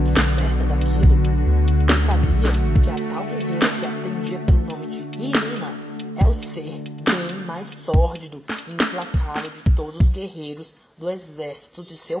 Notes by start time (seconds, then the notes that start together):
Already playing: B1 D3 B3 F#4
0.08 closed hi-hat
0.17 B1, snare
0.38 closed hi-hat
0.81 closed hi-hat
1.03 A3, kick
1.25 closed hi-hat
1.46 D2
1.68 closed hi-hat
1.80 closed hi-hat
1.89 snare
2.11 closed hi-hat
2.23 kick
2.33 B1
2.45 snare
2.54 closed hi-hat
2.76 kick
2.97 closed hi-hat
3.40 closed hi-hat
3.53 closed hi-hat
3.62 snare
3.84 closed hi-hat
4.27 closed hi-hat
4.48 kick
4.70 closed hi-hat
5.13 closed hi-hat
5.26 closed hi-hat
5.35 snare
5.56 closed hi-hat
5.99 closed hi-hat
6.21 kick
6.43 closed hi-hat
6.86 closed hi-hat
6.98 closed hi-hat
7.07 snare
7.29 closed hi-hat
7.72 closed hi-hat
7.94 kick
8.15 closed hi-hat
8.49 snare
8.58 closed hi-hat
8.71 closed hi-hat
8.80 snare
9.02 closed hi-hat
9.14 kick
9.36 snare
9.45 closed hi-hat
9.66 kick
10.00 kick